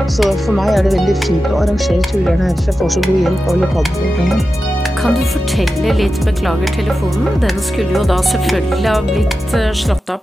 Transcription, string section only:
0.00 2.58 E3 medium
0.00 9.99 B3 medium
0.00 4.32 C#4 medium
0.00 3.62 G#4 medium
0.00 2.58 C#5 medium
2.58 9.85 F#3 medium
2.84 9.86 D#4 medium
3.03 9.99 F#4 medium
3.21 6.67 D#5 medium
6.56 9.99 C#5 medium
9.85 9.99 G#3 medium
9.94 9.99 C#4 medium

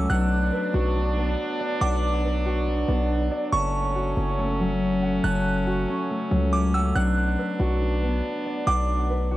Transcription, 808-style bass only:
0.10 0.51 B1 loud
0.74 1.36 B1 loud
1.81 2.84 B1 loud
2.88 3.29 B1 loud
3.53 4.14 F#1 loud
4.17 5.20 F#1 loud
5.24 5.86 F#1 loud
6.31 6.93 C#2 loud
6.95 7.37 B1 loud
7.60 8.21 B1 loud
8.67 9.36 B1 loud

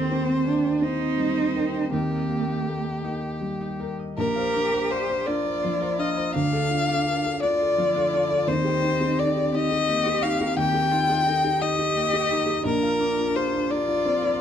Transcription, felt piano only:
0.00 1.88 D#2 medium
0.11 0.69 C4 medium
0.47 0.83 A#3 medium
0.82 1.41 C4 medium
1.17 1.77 G3 soft
1.56 1.93 A#4 medium
1.92 4.13 D#2 medium
2.29 2.89 A#3 soft
2.66 3.04 A4 soft
3.04 3.64 A#3 soft
3.41 4.02 G3 soft
3.80 4.18 A#4 soft
4.17 6.31 A#1 medium
4.37 4.66 C5 medium
4.56 4.84 D4 medium
4.73 5.02 C5 medium
4.91 5.09 D5 soft
5.10 5.38 C5 medium
5.28 5.56 D4 medium
5.46 5.74 C5 medium
5.64 5.92 F3 medium
5.82 6.10 C5 medium
5.99 6.28 D4 medium
6.18 6.35 C5 medium
6.36 8.44 D2 medium
6.53 6.82 A4 medium
6.71 6.99 F4 medium
6.90 7.18 A4 medium
7.07 7.25 A#4 soft
7.25 7.53 A4 medium
7.42 7.70 F4 medium
7.62 7.89 A4 medium
7.78 8.06 F3 soft
7.96 8.24 A4 medium
8.13 8.41 F4 medium
8.31 8.48 A4 medium
8.47 10.54 D#2 medium
8.64 8.93 G4 medium
8.82 9.11 D#4 medium
9.01 9.29 G4 medium
9.19 9.36 A4 medium
9.37 9.64 G4 medium
9.55 9.82 D#4 medium
9.71 9.99 G4 medium
9.89 10.17 A#3 medium
10.06 10.34 G4 medium
10.24 10.51 D#4 medium
10.41 10.58 G4 medium
10.57 12.61 D#2 medium
10.74 11.02 G4 medium
10.92 11.19 D#4 medium
11.10 11.37 G4 medium
11.28 11.44 A4 medium
11.44 11.72 G4 medium
11.62 11.89 D#4 medium
11.79 12.06 G4 medium
11.96 12.23 A#3 medium
12.13 12.41 G4 medium
12.31 12.58 D#4 medium
12.46 12.64 G4 medium
12.65 14.40 A#1 medium
12.83 13.10 F4 medium
13.00 13.28 D4 medium
13.19 13.46 F4 medium
13.36 13.53 G4 medium
13.55 13.81 F4 medium
13.72 13.98 D4 medium
13.89 14.15 F4 medium
14.06 14.33 C4 medium

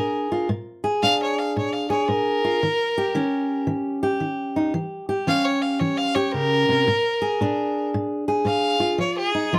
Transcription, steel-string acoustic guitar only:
0.00 0.46 A#2 medium
0.00 0.47 D4 medium
0.00 0.48 G#4 medium
0.32 0.48 F4 medium
0.49 0.99 A#2 medium
0.84 1.89 G#4 medium
1.03 1.52 A#2 medium
1.03 2.60 D4 medium
1.56 2.05 A#2 medium
1.90 2.59 G#4 medium
2.08 2.58 A#2 medium
2.44 2.60 F4 medium
2.63 3.12 D#3 medium
2.98 4.02 G4 medium
3.15 3.64 D#3 medium
3.15 4.72 C#4 medium
3.67 4.17 D#3 medium
4.03 5.08 G4 medium
4.20 4.70 D#3 medium
4.56 4.72 D#4 medium
4.74 5.23 E3 medium
5.09 6.14 G4 medium
5.27 5.76 E3 medium
5.27 6.84 C#4 medium
5.81 6.30 E3 medium
6.16 6.87 G4 medium
6.34 6.68 C#3 medium
6.69 6.87 C3 medium
6.87 7.36 A#2 medium
7.22 8.27 G#4 medium
7.41 7.89 A#2 medium
7.41 8.98 D4 medium
7.94 8.43 A#2 medium
8.28 8.97 G#4 medium
8.45 8.95 A#2 medium
8.80 9.34 F4 medium
8.98 9.48 F3 medium
9.35 9.53 D#4 medium
9.53 9.58 F3 medium
9.53 9.58 D#4 medium

